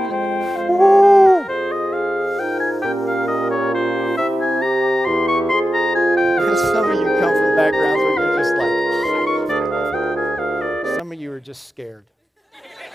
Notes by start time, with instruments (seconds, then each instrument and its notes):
Already playing: french horn A#3, clarinet E4, oboe C5
0.10 bassoon F2, french horn G#3, clarinet F4, oboe C5, flute G5
0.56 french horn G#3, clarinet F4, oboe C5, flute F5
0.79 oboe C#5
1.02 oboe C5
1.27 oboe A#4
1.49 bassoon F2, clarinet F4, flute G#4, oboe C5
1.72 oboe D#5
1.93 french horn G#4, oboe F5
2.39 bassoon G#2, clarinet D#4, french horn F4, flute A#4, oboe G5
2.60 oboe G#5
2.82 bassoon A#2, clarinet C#4, french horn G4, flute A#4, oboe G5
3.06 oboe F5
3.28 french horn G4, oboe D#5
3.51 oboe C#5
3.73 french horn F4, flute G4, oboe C5
4.17 bassoon C3, clarinet C4, french horn E4, flute G4, oboe E5
4.41 oboe G#5
4.62 french horn G4, clarinet G4, oboe A#5
5.05 bassoon E2, french horn E4, flute G4, oboe C6
5.28 oboe C#6
5.49 bassoon F2, clarinet F4, flute G#4, french horn G#4, oboe C6
5.74 oboe A#5
5.95 french horn F4, clarinet F4, oboe G#5
6.17 oboe G5
6.38 french horn F4, flute G#4, clarinet G#4, oboe F5
6.83 bassoon C2, clarinet D#4, french horn G#4, flute C5, oboe D#5
7.06 clarinet D#4, flute C5, oboe G5
7.27 bassoon C2, clarinet D#4, flute C5, oboe G#5
7.52 clarinet D#4, flute C5
7.73 bassoon C2, clarinet D#4, french horn G4, flute C5, oboe A#5
7.95 clarinet D#4, flute C5, oboe C6
8.17 bassoon C#2, french horn F4, clarinet F4, flute A#4, oboe F5
8.38 clarinet F4, flute A#4, oboe G#5
8.60 bassoon C#2, french horn F4, clarinet F4, flute A#4, oboe A#5
8.84 clarinet F4, flute A#4
9.03 bassoon C#2, french horn D#4, clarinet F4, flute A#4, oboe C6
9.27 clarinet F4, flute A#4, oboe C#6
9.48 bassoon D2, french horn D4, clarinet G#4, flute A#4, oboe D5
9.71 clarinet G#4, flute A#4, oboe F5
9.92 bassoon D2, french horn F4, clarinet G#4, flute A#4, oboe G5
10.15 clarinet G#4, flute A#4, oboe G#5
10.36 bassoon D2, french horn F4, clarinet G#4, flute A#4, oboe F5
10.59 clarinet G#4, flute A#4, oboe D5
10.83 bassoon D#2, french horn C4, clarinet G#4, flute C5, oboe D5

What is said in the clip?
whoo. Some of you come from backgrounds where you're just like, oh, I love it, I love it, I love it. Some of you are just scared.